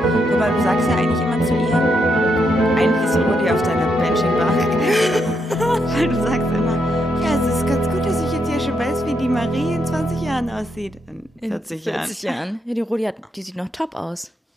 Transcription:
0.00 0.07 E2 medium
0.00 0.86 E3 soft
0.00 0.07 A3 medium
0.00 3.45 A3 soft
0.00 0.23 B3 soft
0.00 1.67 B3 soft
0.00 0.07 B3 soft
0.00 1.68 F#4 soft
0.00 0.45 B4 soft
0.00 0.48 B4 medium
0.13 0.17 E2 soft
0.13 0.17 A3 soft
0.13 0.19 B3 soft
0.24 0.29 E2 soft
0.24 0.29 A3 soft
0.24 1.08 B3 soft
0.24 0.29 B3 soft
0.35 0.39 E2 soft
0.35 0.39 A3 soft
0.35 0.39 B3 soft
0.45 0.49 E2 soft
0.45 0.50 A3 soft
0.45 0.50 B3 medium
0.45 0.87 G#4 soft
0.45 1.51 D#5 medium
0.57 0.61 E2 soft
0.57 0.61 A3 soft
0.57 0.61 B3 soft
0.66 0.71 E2 soft
0.66 0.71 A3 soft
0.66 0.71 B3 soft
0.66 1.49 F#4 soft
0.77 0.82 E2 soft
0.77 0.82 A3 medium
0.77 0.81 B3 medium
0.87 0.92 E2 soft
0.87 1.70 E3 soft
0.87 0.92 A3 soft
0.87 0.92 B3 soft
0.87 1.29 F#4 soft
0.98 1.03 E2 soft
0.98 1.03 A3 soft
0.98 1.02 B3 soft
1.09 1.13 E2 medium
1.09 1.13 A3 medium
1.09 1.73 B3 soft
1.09 1.13 B3 medium
1.30 2.12 A4 soft
1.30 2.12 B4 soft
1.40 1.44 E2 medium
1.40 1.45 A3 soft
1.40 1.44 B3 soft
1.50 1.55 E2 soft
1.50 1.55 A3 soft
1.50 1.54 B3 soft
1.50 1.73 F#4 soft
1.71 1.76 E2 medium
1.71 3.47 E3 soft
1.71 1.76 A3 soft
1.71 3.45 C4 soft
1.71 1.76 C4 soft
1.71 3.46 E4 soft
1.71 2.38 F#5 medium
1.81 1.87 E2 soft
1.81 1.87 A3 soft
1.81 1.85 C4 soft
1.92 1.97 E2 soft
1.92 1.97 A3 soft
1.92 2.78 C4 soft
1.92 1.96 C4 soft
2.02 2.08 E2 soft
2.02 2.08 A3 soft
2.02 2.06 C4 soft
2.13 2.19 E2 medium
2.13 2.19 A3 soft
2.13 2.17 C4 medium
2.13 3.01 A4 soft
2.13 3.01 A4 medium
2.24 2.30 E2 soft
2.24 2.30 A3 soft
2.24 2.28 C4 soft
2.35 2.40 E2 soft
2.35 2.41 A3 soft
2.35 2.40 C4 soft
2.35 3.24 E4 soft
2.35 2.58 E5 medium
2.46 2.52 E2 medium
2.46 2.52 A3 medium
2.46 2.51 C4 medium
2.57 2.63 E2 soft
2.57 5.55 A3 soft
2.57 2.63 A3 soft
2.57 2.62 C4 soft
2.57 3.05 C5 medium
2.69 2.74 E2 soft
2.69 2.74 A3 soft
2.69 2.73 C4 soft
2.80 2.84 E2 medium
2.80 2.85 A3 medium
2.80 3.51 C4 soft
2.80 2.85 C4 medium
3.02 3.49 G#4 soft
3.02 3.97 A4 soft
3.02 3.48 B4 medium
3.13 3.19 E2 medium
3.13 3.18 A3 soft
3.13 3.20 C4 soft
3.25 3.31 E2 soft
3.25 3.30 A3 soft
3.25 3.31 C4 soft
3.25 3.51 E4 soft
3.48 3.54 E2 medium
3.48 4.46 E3 soft
3.48 3.54 A3 medium
3.48 5.23 A3 soft
3.48 3.54 B3 soft
3.48 5.23 B3 soft
3.48 5.24 F#4 soft
3.48 3.97 F#4 soft
3.48 3.97 A4 medium
3.61 3.66 E2 soft
3.61 3.66 A3 soft
3.61 3.67 B3 soft
3.73 3.79 E2 soft
3.73 3.79 A3 soft
3.73 4.72 B3 soft
3.73 3.79 B3 soft
3.86 3.91 E2 soft
3.86 3.91 A3 soft
3.86 3.91 B3 soft
3.97 4.03 E2 medium
3.97 4.02 A3 medium
3.97 4.04 B3 medium
3.97 4.99 G#4 soft
3.97 5.24 D#5 medium
4.10 4.15 E2 soft
4.10 4.15 A3 soft
4.10 4.16 B3 soft
4.22 4.28 E2 soft
4.22 4.27 A3 soft
4.22 4.29 B3 soft
4.22 5.25 F#4 soft
4.34 4.40 E2 medium
4.34 4.39 A3 soft
4.34 4.41 B3 soft
4.47 4.52 E2 soft
4.47 5.52 E3 soft
4.47 4.53 A3 soft
4.47 4.53 B3 soft
4.60 4.65 E2 soft
4.60 4.65 A3 soft
4.60 4.65 B3 soft
4.72 4.78 E2 medium
4.72 4.78 A3 medium
4.72 5.66 B3 soft
4.72 4.79 B3 soft
4.99 5.08 F#4 soft
4.99 5.55 A4 soft
5.13 5.18 E2 soft
5.13 5.18 A3 soft
5.13 5.19 B3 soft
5.26 5.32 E2 soft
5.26 5.32 A3 soft
5.26 5.32 B3 soft
5.53 10.09 E1 soft
5.53 10.10 E2 soft
5.53 10.09 E3 soft
5.53 10.09 G#3 soft
5.53 10.10 G#3 soft
5.53 10.10 B3 soft
5.53 10.09 E4 soft
5.53 10.10 E5 soft
5.60 10.16 G#3 soft
5.67 10.23 B3 soft
5.74 10.30 E4 soft
5.81 10.37 B4 soft

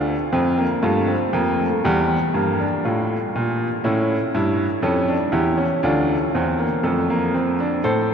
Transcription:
0.00 0.14 D2 medium
0.00 0.14 D4 medium
0.00 0.80 F4 medium
0.33 0.64 F2 medium
0.33 0.57 C4 medium
0.57 0.82 A#3 medium
0.83 1.14 G2 medium
0.83 1.07 A3 medium
0.83 1.80 F4 medium
1.08 1.32 C4 medium
1.33 1.64 F2 medium
1.33 1.57 A#3 medium
1.59 1.83 A3 medium
1.84 2.15 E2 medium
1.84 2.15 G3 medium
1.84 2.81 G4 medium
2.34 2.65 G2 medium
2.34 2.58 A#3 medium
2.60 3.81 D4 medium
2.85 3.16 A2 medium
2.85 3.81 F4 medium
3.35 3.66 A#2 medium
3.84 4.15 A2 medium
3.84 4.15 C#4 medium
3.84 4.33 E4 medium
4.35 4.65 G2 medium
4.35 4.65 E4 medium
4.82 5.13 F2 medium
4.82 5.07 C#4 medium
4.82 5.14 A4 medium
5.08 5.32 D4 medium
5.32 5.63 E2 medium
5.32 5.56 E4 medium
5.32 5.63 G4 medium
5.58 5.82 C#4 medium
5.83 6.14 D2 medium
5.83 6.14 D4 medium
5.83 6.81 F4 medium
6.35 6.65 E2 medium
6.35 6.58 C4 medium
6.59 6.83 A#3 medium
6.83 7.81 F2 medium
6.83 7.08 A3 medium
6.83 7.81 A4 medium
7.10 7.34 A#3 medium
7.34 7.58 C4 medium
7.60 7.84 D4 medium
7.84 8.14 A2 medium
7.84 8.14 A4 medium
7.84 8.14 C5 medium

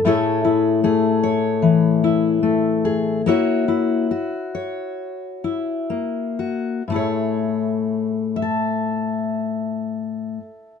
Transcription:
0.05 3.25 A2 medium
0.05 0.82 A3 medium
0.05 0.44 E4 medium
0.05 0.83 G#4 medium
0.05 1.23 C#5 medium
0.45 2.03 E4 soft
0.84 2.42 A3 medium
0.84 2.84 G#4 medium
1.23 3.28 C#5 medium
1.62 3.29 E3 medium
2.04 3.27 E4 soft
2.43 3.20 A3 medium
2.85 3.21 G#4 medium
3.26 4.11 A#3 medium
3.26 3.67 E4 medium
3.26 4.10 F#4 medium
3.26 4.53 C#5 medium
3.68 5.43 E4 soft
4.11 6.38 F#4 soft
4.55 6.82 C#5 soft
5.44 6.82 E4 soft
5.90 6.81 A#3 soft
6.39 6.82 F#4 soft
6.88 10.38 A2 medium
6.88 10.40 A3 soft
6.92 10.42 E4 soft
6.92 8.36 G#4 soft
6.92 8.42 C#5 soft
8.36 10.80 E5 medium
8.42 10.80 A5 medium

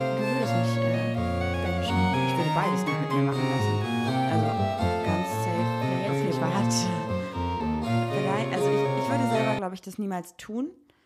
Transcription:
0.00 0.41 C3 soft
0.00 0.46 C3 medium
0.00 0.40 A3 soft
0.00 0.41 D#4 soft
0.00 0.42 C5 soft
0.00 0.46 C5 medium
0.00 0.20 F5 medium
0.21 0.45 A5 medium
0.41 1.18 A#2 medium
0.41 1.84 A#3 soft
0.41 1.84 C#4 soft
0.41 1.85 C#5 soft
0.41 1.16 C#5 medium
0.45 1.13 A#2 soft
0.45 0.68 F5 medium
0.69 0.95 C#5 medium
0.93 1.16 D#5 medium
1.17 1.89 F2 medium
1.17 1.85 F2 soft
1.17 1.88 C#5 medium
1.17 1.42 F5 medium
1.41 1.55 F#5 medium
1.53 1.66 G#5 medium
1.65 1.79 F#5 medium
1.77 1.91 F5 medium
1.85 2.11 A#3 soft
1.85 2.12 C#4 soft
1.85 3.30 C#5 soft
1.89 2.11 F#2 soft
1.89 2.12 F#2 medium
1.89 2.64 A#4 medium
1.89 2.15 F#5 medium
2.13 2.40 C3 medium
2.13 2.36 C3 soft
2.13 2.37 G#5 medium
2.37 2.64 D#3 medium
2.37 2.60 D#3 soft
2.37 2.61 A#5 medium
2.62 2.86 F#3 medium
2.62 2.84 F#3 soft
2.62 3.34 G#4 medium
2.62 2.70 C6 medium
2.86 3.08 D#3 soft
2.86 3.10 D#3 medium
2.86 2.94 C#6 medium
3.10 3.34 C#3 medium
3.10 3.33 C#3 medium
3.10 3.18 C6 medium
3.32 3.61 C3 medium
3.32 3.57 C3 soft
3.32 4.05 D#4 soft
3.32 4.10 F#4 medium
3.32 4.05 C5 soft
3.32 3.83 A#5 medium
3.59 3.85 G#2 medium
3.59 3.82 G#2 soft
3.83 4.07 A#2 medium
3.83 4.06 A#2 soft
3.83 4.09 G#5 medium
4.04 4.32 C3 medium
4.04 4.77 A#3 soft
4.04 4.78 E4 soft
4.04 4.79 C5 soft
4.04 4.44 G5 medium
4.08 4.30 C3 soft
4.08 4.81 G4 medium
4.33 4.41 A2 medium
4.33 4.55 A2 soft
4.45 4.55 F5 medium
4.56 4.65 G2 medium
4.56 4.80 G2 soft
4.56 4.80 E5 medium
4.77 5.03 A3 soft
4.77 7.80 F4 soft
4.77 7.81 C5 soft
4.77 5.05 F5 medium
4.82 4.90 F2 medium
4.82 5.04 F2 soft
4.82 6.29 A4 medium
5.06 5.14 F#2 medium
5.06 5.29 F#2 soft
5.06 5.30 D#5 medium
5.31 5.56 A2 medium
5.31 5.54 A2 soft
5.31 5.55 C#5 medium
5.56 5.64 A#2 soft
5.56 5.79 A#2 soft
5.56 5.82 C5 medium
5.81 6.06 C3 medium
5.81 6.04 C3 soft
5.81 6.08 D#5 medium
6.06 6.31 C#3 medium
6.06 6.30 C#3 soft
6.06 6.32 C#5 medium
6.32 6.59 C3 medium
6.32 6.55 C3 soft
6.32 7.03 A4 medium
6.32 7.58 C5 medium
6.58 6.81 A#2 soft
6.58 6.83 A#2 medium
6.84 7.07 A2 soft
6.84 6.92 A2 soft
7.09 7.32 F#2 soft
7.09 7.18 F#2 soft
7.09 7.33 C5 medium
7.34 7.58 F2 soft
7.34 7.60 F2 soft
7.34 7.62 A#4 medium
7.60 7.86 D#2 medium
7.60 7.84 D#2 soft
7.60 7.85 A4 soft
7.82 8.56 A#3 soft
7.82 8.56 F4 soft
7.82 8.62 F4 medium
7.82 8.57 C#5 soft
7.82 8.09 F5 medium
7.86 7.94 A#2 medium
7.86 8.09 A#2 soft
8.10 8.33 C#3 soft
8.10 8.37 C#3 medium
8.10 8.35 D#5 medium
8.35 8.57 C3 soft
8.35 8.60 C3 medium
8.35 8.60 C#5 medium
8.55 8.81 G#3 soft
8.55 9.29 F4 soft
8.55 9.31 C#5 soft
8.60 8.82 C#3 soft
8.60 8.86 C#3 soft
8.60 9.35 A#4 medium
8.60 8.87 D#5 medium
8.84 9.06 C3 soft
8.84 9.09 C3 soft
8.84 9.12 C#5 medium
9.09 9.31 A#2 soft
9.09 9.33 A#2 medium
9.09 9.36 F5 medium
9.29 9.59 C4 soft
9.29 9.59 F4 soft
9.29 9.59 A4 soft
9.33 9.56 C3 soft
9.33 9.58 C3 medium
9.33 9.59 A4 medium
9.33 9.59 D#5 medium

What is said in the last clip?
Du würdest nicht äh, benchen. Ich würde beides nicht mit mir machen lassen. Also ganz safe. Ja, jetzt okay, nicht warte. Vielleicht, also ich, ich würde selber, glaube ich, das niemals tun,